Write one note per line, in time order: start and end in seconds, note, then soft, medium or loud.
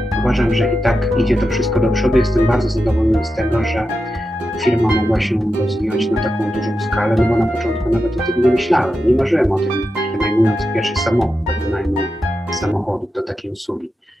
0.11 0.47 G#1 loud
0.11 0.35 G#5 loud
0.36 0.44 B3 medium
0.36 0.44 D#4 medium
0.36 0.45 G#4 medium
0.36 0.61 G5 medium
0.49 0.84 G#1 medium
0.49 0.72 B3 medium
0.49 0.72 D#4 medium
0.49 0.73 G#4 medium
0.61 0.85 F5 medium
0.86 1.10 G#1 medium
0.86 1.17 B3 medium
0.86 1.18 D#4 medium
0.86 1.18 G#4 medium
0.86 1.10 D#5 medium
1.11 1.48 G#1 loud
1.11 1.23 B4 medium
1.36 1.45 B3 medium
1.36 1.45 D#4 medium
1.36 1.46 G#4 medium
1.36 1.51 B4 medium
1.50 1.74 G#1 medium
1.50 2.03 B3 medium
1.50 2.03 D#4 medium
1.50 2.04 G#4 medium
1.50 1.63 A#4 medium
1.62 1.69 G#4 medium
1.70 1.76 G#4 soft
1.75 2.10 G#1 loud
1.75 1.84 G#4 medium
1.85 1.90 G#4 medium
1.92 1.98 G#4 medium
1.99 2.07 G#4 medium
2.13 2.49 G#1 loud
2.13 2.37 C5 medium
2.13 2.37 D#5 loud
2.37 2.46 C4 medium
2.37 2.46 D#4 medium
2.37 2.46 G#4 medium
2.37 2.86 C5 medium
2.37 2.85 D#5 loud
2.51 2.86 G#1 medium
2.51 2.66 C4 medium
2.51 2.66 D#4 medium
2.51 2.67 G#4 medium
2.76 2.84 C4 medium
2.76 2.84 D#4 medium
2.76 2.84 G#4 medium
2.88 3.12 D2 medium
2.88 3.14 C4 medium
2.88 3.14 D#4 medium
2.88 3.14 G#4 medium
3.14 3.37 D#2 loud
3.14 3.38 A#4 medium
3.14 3.40 F5 medium
3.39 3.75 D#2 medium
3.39 3.63 D#5 medium
3.39 3.63 G5 medium
3.52 3.75 D#4 medium
3.52 3.75 F4 medium
3.52 3.75 A#4 medium
3.63 3.88 A#4 medium
3.63 3.90 F5 medium
3.77 4.12 A#1 medium
3.89 4.14 D#4 medium
3.89 4.15 F4 medium
3.89 4.15 A#4 medium
3.89 3.98 F5 medium
3.89 3.95 G#5 medium
3.97 4.03 G#5 medium
4.04 4.10 G#5 medium
4.12 4.51 F2 loud
4.12 4.18 G#5 medium
4.19 4.25 G#5 medium
4.26 4.31 G#5 medium
4.33 4.39 G#5 medium
4.40 4.48 C4 medium
4.40 4.48 F4 medium
4.40 4.48 G#4 medium
4.40 4.46 G#5 medium
4.48 4.55 G#5 medium
4.53 4.88 F2 medium
4.53 4.68 C4 medium
4.53 4.68 F4 medium
4.53 4.69 G#4 medium
4.62 4.89 F5 medium
4.62 4.90 A#5 medium
4.78 4.85 C4 medium
4.78 4.86 F4 medium
4.78 4.86 G#4 medium
4.89 5.14 F2 medium
4.89 5.15 C4 medium
4.89 5.16 F4 medium
4.89 5.16 G#4 medium
4.89 5.62 G5 medium
4.89 5.61 C6 loud
5.15 5.39 G2 loud
5.41 5.77 G2 medium
5.53 5.76 C4 medium
5.53 5.76 D#4 medium
5.53 5.77 G4 loud
5.80 6.14 G2 medium
5.90 6.16 C4 medium
5.90 6.16 D#4 medium
5.90 6.17 G4 loud
6.16 6.52 G#2 loud
6.16 6.24 D#5 medium
6.16 6.22 G#5 loud
6.24 6.30 G#5 medium
6.32 6.38 G#5 medium
6.39 6.49 C4 medium
6.39 6.49 D#4 medium
6.39 6.50 G#4 medium
6.39 6.45 G#5 medium
6.46 6.52 G#5 medium
6.54 6.90 G#2 medium
6.54 6.69 C4 medium
6.54 6.69 D#4 medium
6.54 6.70 G#4 medium
6.54 6.60 G#5 medium
6.61 6.67 G#5 medium
6.69 6.76 G#5 medium
6.77 6.87 C4 medium
6.77 6.87 D#4 medium
6.77 6.88 G#4 medium
6.77 6.83 G#5 medium
6.84 6.89 G#5 medium
6.90 7.16 G#2 medium
6.90 7.17 C4 medium
6.90 7.17 D#4 medium
6.90 7.18 G#4 medium
6.90 6.97 G#5 medium
6.98 7.06 G#5 medium
7.17 7.41 D#2 loud
7.17 7.25 A#4 medium
7.17 7.24 F5 loud
7.25 7.32 F5 medium
7.33 7.40 F5 medium
7.41 7.78 D#2 loud
7.41 7.47 F5 medium
7.48 7.54 F5 medium
7.55 7.78 D#4 medium
7.55 7.78 F4 medium
7.55 7.79 A#4 medium
7.55 7.63 F5 medium
7.68 8.15 A#4 medium
7.68 8.20 D#5 medium
7.80 8.15 A#1 medium
7.92 8.18 D#4 medium
7.92 8.18 F4 medium
7.92 8.19 A#4 medium
8.18 8.54 F2 loud
8.18 8.42 C5 medium
8.18 8.45 G5 loud
8.42 8.51 C4 medium
8.42 8.51 F4 medium
8.42 8.52 G#4 medium
8.42 9.41 D5 medium
8.42 9.41 F5 medium
8.56 8.91 F2 medium
8.56 8.71 C4 medium
8.56 8.71 F4 medium
8.56 8.72 G#4 medium
8.81 8.89 C4 medium
8.81 8.89 F4 medium
8.81 8.89 G#4 medium
8.93 9.18 D2 loud
8.93 9.19 C4 medium
8.93 9.19 F4 medium
8.93 9.20 G#4 medium
9.19 9.43 G2 loud
9.44 9.80 G2 medium
9.57 9.80 C4 medium
9.57 9.80 D#4 medium
9.57 9.81 G4 medium
9.70 9.94 G5 medium
9.70 9.96 D6 loud
9.82 10.18 G2 medium
9.95 10.20 C4 medium
9.95 10.21 D#4 medium
9.95 10.21 G4 medium
9.95 10.20 G#5 medium
9.95 10.19 C6 loud
10.20 10.56 G#2 loud
10.20 10.43 G#5 medium
10.20 10.46 C6 loud
10.45 10.53 C4 medium
10.45 10.54 D#4 medium
10.45 10.54 G#4 medium
10.45 10.53 F5 medium
10.45 10.51 G#5 medium
10.53 10.59 G#5 medium
10.57 10.94 G#2 medium
10.57 10.73 C4 medium
10.57 10.73 D#4 medium
10.57 10.74 G#4 medium
10.57 10.67 G#5 medium
10.68 10.75 G#5 medium
10.76 10.82 G#5 medium
10.83 10.91 C4 medium
10.83 10.91 D#4 medium
10.83 10.91 G#4 medium
10.83 10.91 G#5 medium
10.95 11.20 F2 medium
10.95 11.21 C4 medium
10.95 11.21 D#4 medium
10.95 11.22 G#4 medium
10.95 11.44 F5 medium
10.95 11.48 C6 medium
11.21 11.45 D#2 loud
11.46 11.83 D#2 medium
11.46 11.95 G5 medium
11.46 11.94 A#5 loud
11.59 11.82 D#4 medium
11.59 11.83 F4 medium
11.59 11.83 A#4 medium
11.85 12.20 E2 medium
11.96 12.22 D#4 medium
11.96 12.22 F4 medium
11.96 12.23 G#4 medium
11.96 12.22 G5 medium
11.96 12.23 A#5 medium
12.22 12.58 F2 loud
12.22 12.48 F5 medium
12.22 12.49 G#5 medium
12.47 12.55 C4 medium
12.47 12.56 F4 medium
12.47 12.56 G#4 medium
12.47 12.72 G#5 medium
12.47 12.72 C6 medium
12.60 12.72 F2 medium
12.60 12.72 C4 medium
12.60 12.72 F4 medium
12.60 12.72 G#4 medium